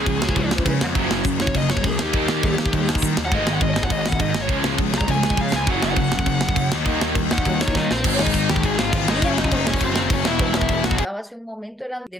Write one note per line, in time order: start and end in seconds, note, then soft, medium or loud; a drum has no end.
0.00 0.94 C#3 medium
0.00 0.95 G#3 medium
0.00 0.96 C#4 loud
0.00 0.49 G#4 loud
0.06 0.20 C#2 medium
0.06 0.20 C#3 medium
0.06 0.20 F3 medium
0.06 0.20 G#3 medium
0.06 kick loud
0.06 crash medium
0.22 0.35 C#2 medium
0.22 snare loud
0.29 kick loud
0.36 0.64 C#2 loud
0.36 0.49 C#3 medium
0.36 0.49 F3 medium
0.36 0.49 G#3 medium
0.36 kick loud
0.36 crash medium
0.51 snare loud
0.58 kick medium
0.65 0.79 C#3 medium
0.65 0.80 C#3 medium
0.65 0.79 F3 medium
0.65 0.79 G#3 medium
0.65 kick loud
0.65 crash medium
0.81 0.95 F2 medium
0.81 snare loud
0.94 1.09 F#1 loud
0.94 1.23 F#2 medium
0.94 1.24 C#3 medium
0.94 1.24 F#3 loud
0.94 kick loud
0.94 crash medium
0.99 2.00 F#3 medium
1.10 1.24 F#1 loud
1.10 snare loud
1.24 1.39 F#1 medium
1.24 1.38 F#2 medium
1.24 1.38 C#3 medium
1.24 kick loud
1.24 crash medium
1.40 1.54 F#1 medium
1.40 1.56 C#5 medium
1.40 snare loud
1.47 kick loud
1.54 1.82 F#1 loud
1.54 1.68 F#2 medium
1.54 1.68 C#3 medium
1.54 1.71 D#5 medium
1.54 kick loud
1.54 crash medium
1.70 1.84 C#5 medium
1.70 snare loud
1.77 kick medium
1.84 1.98 C#2 medium
1.84 1.97 F#2 medium
1.84 1.97 C#3 medium
1.84 2.02 G#4 loud
1.84 kick loud
1.84 crash medium
1.99 2.13 D#2 medium
1.99 3.16 D#3 medium
1.99 3.17 A#3 medium
1.99 3.18 D#4 medium
1.99 2.86 G4 loud
1.99 snare loud
2.13 2.28 D#2 medium
2.13 2.42 D#3 medium
2.13 2.42 G3 loud
2.13 2.42 A#3 loud
2.13 2.43 D#4 medium
2.13 kick loud
2.13 crash medium
2.28 2.42 D#2 loud
2.28 snare loud
2.43 2.57 D#2 medium
2.43 2.57 D#3 medium
2.43 2.57 G3 medium
2.43 2.57 A#3 medium
2.43 kick loud
2.43 crash medium
2.58 2.72 D#2 medium
2.58 snare loud
2.66 kick loud
2.73 3.00 D#2 loud
2.73 2.86 D#3 medium
2.73 2.86 G3 medium
2.73 2.86 A#3 medium
2.73 kick loud
2.73 crash medium
2.89 snare loud
2.95 kick medium
3.02 3.16 D#3 loud
3.02 3.16 D#3 medium
3.02 3.16 G3 medium
3.02 3.16 A#3 medium
3.02 kick loud
3.02 crash medium
3.17 3.31 D#2 loud
3.17 snare loud
3.25 3.33 F#5 medium
3.31 3.46 G#1 loud
3.31 3.60 G#2 medium
3.31 3.61 D#3 medium
3.31 3.61 G#3 loud
3.31 kick loud
3.31 crash medium
3.36 3.42 D#5 loud
3.44 3.60 G#1 loud
3.44 3.53 D#5 medium
3.44 snare loud
3.53 3.62 F#5 medium
3.61 3.75 G#1 loud
3.61 3.75 G#2 medium
3.61 3.75 D#3 medium
3.61 3.71 D#5 loud
3.61 kick loud
3.61 crash medium
3.74 3.90 G#1 medium
3.74 3.83 D#5 medium
3.74 snare loud
3.83 3.91 F#5 medium
3.83 kick loud
3.90 4.18 G#1 loud
3.90 4.04 G#2 medium
3.90 4.04 D#3 medium
3.90 4.00 D#5 loud
3.90 kick loud
3.90 crash medium
4.01 4.09 D#5 medium
4.06 4.21 F#5 medium
4.06 snare loud
4.12 kick loud
4.19 4.33 G#2 medium
4.19 4.33 G#2 loud
4.19 4.33 D#3 medium
4.19 4.30 D#5 loud
4.19 kick loud
4.19 crash medium
4.31 4.48 G#1 medium
4.31 4.42 D#5 medium
4.31 snare loud
4.42 4.55 C#5 medium
4.48 4.63 C#2 medium
4.48 4.77 C#3 medium
4.48 4.77 F3 loud
4.48 4.78 G#3 medium
4.48 4.78 C#4 medium
4.48 kick loud
4.48 crash medium
4.64 4.78 C#2 loud
4.64 snare loud
4.78 4.92 C#2 medium
4.78 4.92 C#3 medium
4.78 4.92 F3 medium
4.78 4.93 G#3 medium
4.78 kick loud
4.78 crash medium
4.93 5.07 C#2 medium
4.93 snare loud
4.98 5.10 A#5 loud
4.98 kick medium
5.07 5.36 C#2 loud
5.07 5.21 C#3 medium
5.07 5.22 F3 medium
5.07 5.22 G#3 medium
5.07 5.39 G#5 loud
5.07 kick loud
5.07 crash medium
5.23 snare loud
5.30 kick medium
5.37 5.52 C#3 medium
5.37 5.51 C#3 medium
5.37 5.51 F3 medium
5.37 5.51 G#3 medium
5.37 5.54 F5 medium
5.37 kick loud
5.37 crash medium
5.52 5.66 C#2 medium
5.52 5.69 G#5 medium
5.52 snare loud
5.67 5.81 F#1 loud
5.67 5.96 F#2 medium
5.67 5.96 C#3 medium
5.67 5.97 F#3 loud
5.67 5.83 F#5 loud
5.67 kick loud
5.67 crash medium
5.82 5.96 F#1 loud
5.82 6.70 F#5 loud
5.82 snare loud
5.96 6.11 F#1 medium
5.96 6.11 F#2 medium
5.96 6.11 C#3 medium
5.96 kick loud
5.96 crash medium
6.12 6.26 F#1 medium
6.12 snare loud
6.19 kick medium
6.26 6.54 F#1 loud
6.26 6.40 F#2 medium
6.26 6.40 C#3 medium
6.26 kick loud
6.26 crash medium
6.41 snare loud
6.49 kick medium
6.56 6.69 F#2 medium
6.56 6.70 F#2 medium
6.56 6.70 C#3 medium
6.56 kick loud
6.56 crash medium
6.71 6.85 D#2 medium
6.71 7.88 D#3 medium
6.71 7.89 A#3 medium
6.71 7.90 D#4 medium
6.71 snare loud
6.85 7.00 D#2 medium
6.85 7.14 D#3 medium
6.85 7.13 G3 loud
6.85 7.14 A#3 medium
6.85 7.14 D#4 loud
6.85 kick loud
6.85 crash medium
7.01 7.15 D#2 medium
7.01 snare loud
7.14 7.29 D#2 medium
7.14 7.29 D#3 medium
7.14 7.28 G3 medium
7.14 7.29 A#3 medium
7.14 kick loud
7.14 crash medium
7.31 7.44 D#2 medium
7.31 7.60 F#5 loud
7.31 snare loud
7.38 kick medium
7.45 7.73 D#2 loud
7.45 7.59 D#3 medium
7.45 7.59 G3 medium
7.45 7.59 A#3 medium
7.45 kick loud
7.45 crash medium
7.61 7.75 C#5 loud
7.61 snare loud
7.68 kick medium
7.75 7.88 D#3 medium
7.75 7.89 D#3 loud
7.75 7.88 G3 loud
7.75 7.88 A#3 medium
7.75 7.90 C#4 medium
7.75 7.91 C#5 medium
7.75 7.92 D#5 loud
7.75 kick loud
7.75 snare medium
7.90 8.04 A#1 loud
7.90 8.18 C4 medium
7.90 8.21 C5 medium
7.90 snare loud
8.04 8.16 G#1 medium
8.04 8.77 G#2 loud
8.04 8.78 D#3 medium
8.04 8.77 G#3 medium
8.04 kick loud
8.04 crash loud
8.04 crash medium
8.19 8.32 G#1 loud
8.19 8.48 D#4 medium
8.19 8.48 D#5 medium
8.19 snare loud
8.27 kick loud
8.34 8.46 G#1 medium
8.34 kick medium
8.34 crash medium
8.49 8.61 D#2 medium
8.49 8.63 G4 medium
8.49 8.65 G5 medium
8.49 snare loud
8.56 kick loud
8.63 8.75 G#1 loud
8.63 8.77 G#4 medium
8.63 8.79 G#5 loud
8.63 kick loud
8.63 crash medium
8.78 8.91 G#1 loud
8.78 8.91 G#2 medium
8.78 8.92 D#3 medium
8.78 8.92 G#3 medium
8.78 9.06 F4 medium
8.78 9.09 F5 medium
8.78 snare loud
8.92 9.05 G#1 medium
8.92 9.21 G#2 medium
8.92 9.22 D#3 medium
8.92 9.22 G#3 medium
8.92 kick loud
8.92 crash medium
9.07 9.20 G#1 loud
9.07 9.22 D#3 medium
9.07 9.21 G#3 medium
9.07 9.22 D#4 medium
9.07 9.23 D#5 medium
9.07 snare loud
9.11 9.22 G#2 medium
9.22 9.34 F#1 medium
9.22 9.95 F#2 loud
9.22 9.95 C#3 loud
9.22 9.94 F#3 loud
9.22 9.37 C#4 medium
9.22 9.38 C#5 loud
9.22 kick loud
9.22 crash medium
9.37 9.49 F#1 loud
9.37 9.65 D#4 medium
9.37 9.67 D#5 medium
9.37 snare loud
9.44 kick medium
9.51 9.64 F#1 medium
9.51 kick loud
9.51 crash medium
9.67 9.79 F#1 loud
9.67 9.81 C#4 medium
9.67 9.82 C#5 medium
9.67 snare loud
9.74 kick loud
9.81 9.93 F#1 loud
9.81 10.10 C4 medium
9.81 10.13 C5 medium
9.81 kick loud
9.81 crash medium
9.96 10.09 F#1 medium
9.96 10.08 F#2 medium
9.96 10.09 C#3 medium
9.96 10.09 F#3 medium
9.96 snare loud
10.09 10.22 F#1 medium
10.09 10.24 F#2 medium
10.09 10.24 C#3 medium
10.09 10.25 F#3 medium
10.09 10.25 C#4 medium
10.09 kick loud
10.09 crash medium
10.13 10.27 C#5 medium
10.25 10.37 E1 medium
10.25 10.97 E2 medium
10.25 10.98 B2 medium
10.25 10.99 E3 medium
10.25 10.53 E4 medium
10.25 10.56 E5 medium
10.25 snare loud
10.39 10.52 E1 loud
10.39 kick loud
10.39 crash medium
10.54 10.67 E1 medium
10.54 10.83 E4 medium
10.54 10.85 E5 loud
10.54 snare loud
10.61 kick loud
10.69 10.81 E1 medium
10.69 kick loud
10.69 crash medium
10.84 10.96 B1 medium
10.84 10.98 F#4 medium
10.84 10.98 F#5 medium
10.84 snare loud
10.91 kick medium
10.98 11.06 E1 loud
10.98 11.06 E2 medium
10.98 11.06 B2 medium
10.98 11.06 E3 medium
10.98 11.06 G#4 medium
10.98 11.06 G#5 loud
10.98 kick loud
10.98 crash medium